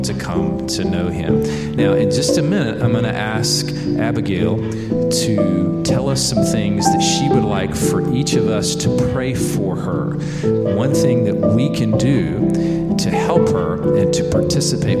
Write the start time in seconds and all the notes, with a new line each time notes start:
Already playing: C2 C5
0.35 G3 E4 G4
0.82 G3 E4 G4
1.28 D2 A4
1.78 D3 D4 F4 B4
2.28 D3 D4 F4 C5
2.81 B1 B4
3.35 D3 D4 F4
3.85 D3 D4 F4
4.38 A2 A4
4.90 E3 B3 E4 B4
5.38 E3 B3 E4 D5
5.89 C2 C5
6.37 E3 G3 E4 E5
6.79 A5
6.85 E3 G3 E4 G5
7.31 D2 G4
7.81 D3 F3 F4 A4
8.32 D3 F3 F4 A4
8.84 B1 B4
9.39 D3 F3 F4
9.92 D3 F3 F4
10.43 A2 A4
10.54 B4
10.65 D5
10.79 C5
10.91 E3 A3 E4 B4
11.43 E3 A3 E4 D5
11.93 C2 C5
12.40 E3 G3 E4
12.89 E3 G3 E4
13.12 A4
13.25 B4
13.36 D2 A4
13.83 D3 F3 F4 B4
14.34 D3 F3 F4 C5
14.87 B1 B4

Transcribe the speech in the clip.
to come to know him. Now, in just a minute, I'm going to ask Abigail to tell us some things that she would like for each of us to pray for her. One thing that we can do to help her and to participate